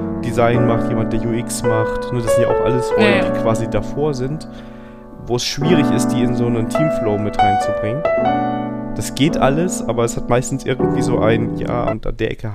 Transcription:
0, 0, Header, 1, 2, 480
1, 0, Start_track
1, 0, Key_signature, 2, "minor"
1, 0, Tempo, 639659
1, 407, Time_signature, 4, 2, 24, 8
1, 8954, End_track
2, 0, Start_track
2, 0, Title_t, "Grand piano"
2, 0, Program_c, 0, 0
2, 0, Note_on_c, 0, 42, 62
2, 0, Note_on_c, 0, 52, 55
2, 0, Note_on_c, 0, 57, 58
2, 0, Note_on_c, 0, 58, 67
2, 391, Note_off_c, 0, 42, 0
2, 395, Note_off_c, 0, 57, 0
2, 405, Note_on_c, 0, 47, 58
2, 406, Note_off_c, 0, 52, 0
2, 406, Note_on_c, 0, 57, 57
2, 409, Note_on_c, 0, 61, 59
2, 414, Note_on_c, 0, 62, 68
2, 432, Note_off_c, 0, 58, 0
2, 1232, Note_on_c, 0, 71, 82
2, 1671, Note_off_c, 0, 71, 0
2, 1706, Note_on_c, 0, 73, 107
2, 1851, Note_off_c, 0, 73, 0
2, 1873, Note_on_c, 0, 69, 76
2, 2173, Note_off_c, 0, 69, 0
2, 2184, Note_on_c, 0, 71, 79
2, 2309, Note_off_c, 0, 57, 0
2, 2312, Note_off_c, 0, 47, 0
2, 2314, Note_off_c, 0, 61, 0
2, 2320, Note_on_c, 0, 57, 49
2, 2322, Note_off_c, 0, 62, 0
2, 2323, Note_on_c, 0, 47, 48
2, 2325, Note_on_c, 0, 61, 46
2, 2330, Note_off_c, 0, 71, 0
2, 2333, Note_on_c, 0, 62, 54
2, 2341, Note_on_c, 0, 73, 87
2, 2647, Note_off_c, 0, 73, 0
2, 4201, Note_off_c, 0, 47, 0
2, 4212, Note_on_c, 0, 47, 61
2, 4228, Note_off_c, 0, 57, 0
2, 4240, Note_on_c, 0, 57, 59
2, 4247, Note_off_c, 0, 61, 0
2, 4251, Note_off_c, 0, 62, 0
2, 4272, Note_on_c, 0, 59, 61
2, 4294, Note_on_c, 0, 62, 72
2, 5065, Note_on_c, 0, 76, 94
2, 5507, Note_off_c, 0, 76, 0
2, 5545, Note_on_c, 0, 78, 119
2, 5691, Note_off_c, 0, 78, 0
2, 5712, Note_on_c, 0, 74, 73
2, 6013, Note_off_c, 0, 74, 0
2, 6040, Note_on_c, 0, 76, 94
2, 6121, Note_off_c, 0, 47, 0
2, 6132, Note_on_c, 0, 47, 51
2, 6145, Note_off_c, 0, 57, 0
2, 6156, Note_on_c, 0, 57, 42
2, 6179, Note_off_c, 0, 76, 0
2, 6180, Note_off_c, 0, 59, 0
2, 6183, Note_on_c, 0, 61, 46
2, 6191, Note_off_c, 0, 62, 0
2, 6191, Note_on_c, 0, 78, 96
2, 6211, Note_on_c, 0, 62, 59
2, 6493, Note_off_c, 0, 78, 0
2, 6951, Note_off_c, 0, 57, 0
2, 6962, Note_on_c, 0, 57, 44
2, 6969, Note_off_c, 0, 61, 0
2, 6972, Note_on_c, 0, 59, 40
2, 6981, Note_on_c, 0, 61, 49
2, 8070, Note_off_c, 0, 47, 0
2, 8085, Note_off_c, 0, 57, 0
2, 8090, Note_off_c, 0, 59, 0
2, 8094, Note_off_c, 0, 61, 0
2, 8098, Note_on_c, 0, 40, 57
2, 8102, Note_on_c, 0, 50, 50
2, 8102, Note_on_c, 0, 55, 47
2, 8105, Note_on_c, 0, 66, 60
2, 8109, Note_off_c, 0, 62, 0
2, 8911, Note_on_c, 0, 76, 85
2, 8954, Note_off_c, 0, 40, 0
2, 8954, Note_off_c, 0, 50, 0
2, 8954, Note_off_c, 0, 55, 0
2, 8954, Note_off_c, 0, 66, 0
2, 8954, Note_off_c, 0, 76, 0
2, 8954, End_track
0, 0, End_of_file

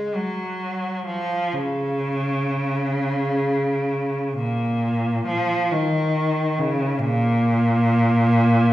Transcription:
0, 0, Header, 1, 2, 480
1, 0, Start_track
1, 0, Tempo, 941915
1, 791, Time_signature, 6, 3, 24, 8
1, 2232, Tempo, 883652
1, 4152, Tempo, 931677
1, 4569, End_track
2, 0, Start_track
2, 0, Title_t, "Cello"
2, 0, Program_c, 0, 42
2, 0, Note_on_c, 0, 56, 47
2, 70, Note_off_c, 0, 56, 0
2, 75, Note_on_c, 0, 54, 44
2, 542, Note_on_c, 0, 53, 52
2, 555, Note_off_c, 0, 54, 0
2, 781, Note_off_c, 0, 53, 0
2, 785, Note_on_c, 0, 49, 62
2, 2227, Note_on_c, 0, 46, 62
2, 2228, Note_off_c, 0, 49, 0
2, 2706, Note_off_c, 0, 46, 0
2, 2711, Note_on_c, 0, 53, 62
2, 2948, Note_off_c, 0, 53, 0
2, 2958, Note_on_c, 0, 51, 60
2, 3429, Note_on_c, 0, 49, 71
2, 3431, Note_off_c, 0, 51, 0
2, 3651, Note_on_c, 0, 46, 82
2, 3665, Note_off_c, 0, 49, 0
2, 4569, Note_off_c, 0, 46, 0
2, 4569, End_track
0, 0, End_of_file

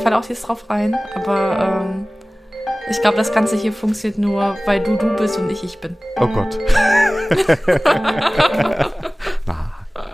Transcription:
0, 0, Header, 1, 4, 480
1, 0, Start_track
1, 0, Tempo, 582524
1, 41, Time_signature, 3, 2, 24, 8
1, 7189, End_track
2, 0, Start_track
2, 0, Title_t, "Marimba"
2, 0, Program_c, 0, 12
2, 642, Note_on_c, 0, 72, 48
2, 797, Note_off_c, 0, 72, 0
2, 885, Note_on_c, 0, 69, 58
2, 1038, Note_off_c, 0, 69, 0
2, 1123, Note_on_c, 0, 72, 74
2, 1278, Note_off_c, 0, 72, 0
2, 2081, Note_on_c, 0, 72, 52
2, 2237, Note_off_c, 0, 72, 0
2, 2319, Note_on_c, 0, 70, 66
2, 2476, Note_off_c, 0, 70, 0
2, 2563, Note_on_c, 0, 72, 76
2, 2718, Note_off_c, 0, 72, 0
2, 3519, Note_on_c, 0, 72, 53
2, 3676, Note_off_c, 0, 72, 0
2, 3757, Note_on_c, 0, 70, 64
2, 3916, Note_off_c, 0, 70, 0
2, 3998, Note_on_c, 0, 72, 74
2, 4156, Note_off_c, 0, 72, 0
2, 4958, Note_on_c, 0, 72, 46
2, 5116, Note_off_c, 0, 72, 0
2, 5197, Note_on_c, 0, 69, 55
2, 5356, Note_off_c, 0, 69, 0
2, 5438, Note_on_c, 0, 72, 64
2, 5596, Note_off_c, 0, 72, 0
2, 6400, Note_on_c, 0, 72, 50
2, 6557, Note_off_c, 0, 72, 0
2, 6640, Note_on_c, 0, 69, 46
2, 6797, Note_off_c, 0, 69, 0
2, 6881, Note_on_c, 0, 72, 62
2, 7037, Note_off_c, 0, 72, 0
2, 7189, End_track
3, 0, Start_track
3, 0, Title_t, "Grand piano"
3, 0, Program_c, 1, 0
3, 767, Note_on_c, 1, 79, 70
3, 919, Note_off_c, 1, 79, 0
3, 1003, Note_on_c, 1, 69, 53
3, 1158, Note_off_c, 1, 69, 0
3, 1247, Note_on_c, 1, 74, 59
3, 1362, Note_on_c, 1, 67, 53
3, 1399, Note_off_c, 1, 74, 0
3, 1518, Note_off_c, 1, 67, 0
3, 2198, Note_on_c, 1, 79, 72
3, 2356, Note_off_c, 1, 79, 0
3, 2445, Note_on_c, 1, 70, 59
3, 2599, Note_off_c, 1, 70, 0
3, 2685, Note_on_c, 1, 74, 54
3, 2802, Note_on_c, 1, 67, 54
3, 2839, Note_off_c, 1, 74, 0
3, 2957, Note_off_c, 1, 67, 0
3, 3634, Note_on_c, 1, 79, 74
3, 3795, Note_off_c, 1, 79, 0
3, 3877, Note_on_c, 1, 70, 53
3, 4036, Note_off_c, 1, 70, 0
3, 4111, Note_on_c, 1, 74, 54
3, 4238, Note_on_c, 1, 67, 60
3, 4274, Note_off_c, 1, 74, 0
3, 4356, Note_on_c, 1, 69, 70
3, 4396, Note_off_c, 1, 67, 0
3, 4515, Note_off_c, 1, 69, 0
3, 5079, Note_on_c, 1, 79, 69
3, 5237, Note_off_c, 1, 79, 0
3, 5322, Note_on_c, 1, 69, 50
3, 5478, Note_off_c, 1, 69, 0
3, 5555, Note_on_c, 1, 74, 50
3, 5672, Note_on_c, 1, 67, 53
3, 5715, Note_off_c, 1, 74, 0
3, 5796, Note_on_c, 1, 69, 67
3, 5834, Note_off_c, 1, 67, 0
3, 5955, Note_off_c, 1, 69, 0
3, 6518, Note_on_c, 1, 79, 62
3, 6676, Note_off_c, 1, 79, 0
3, 6753, Note_on_c, 1, 69, 42
3, 6914, Note_off_c, 1, 69, 0
3, 6992, Note_on_c, 1, 74, 44
3, 7116, Note_on_c, 1, 67, 47
3, 7154, Note_off_c, 1, 74, 0
3, 7189, Note_off_c, 1, 67, 0
3, 7189, End_track
4, 0, Start_track
4, 0, Title_t, "Grand piano"
4, 0, Program_c, 2, 0
4, 1237, Note_on_c, 2, 57, 60
4, 1396, Note_off_c, 2, 57, 0
4, 2679, Note_on_c, 2, 58, 64
4, 2836, Note_off_c, 2, 58, 0
4, 4121, Note_on_c, 2, 58, 61
4, 4277, Note_off_c, 2, 58, 0
4, 5084, Note_on_c, 2, 57, 66
4, 5238, Note_off_c, 2, 57, 0
4, 5562, Note_on_c, 2, 57, 52
4, 5717, Note_off_c, 2, 57, 0
4, 6522, Note_on_c, 2, 57, 50
4, 6677, Note_off_c, 2, 57, 0
4, 7006, Note_on_c, 2, 57, 48
4, 7159, Note_off_c, 2, 57, 0
4, 7189, End_track
0, 0, End_of_file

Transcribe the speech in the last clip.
falle auch jetzt drauf rein, aber ähm, ich glaube, das Ganze hier funktioniert nur, weil du du bist und ich ich bin. Oh Gott. Na.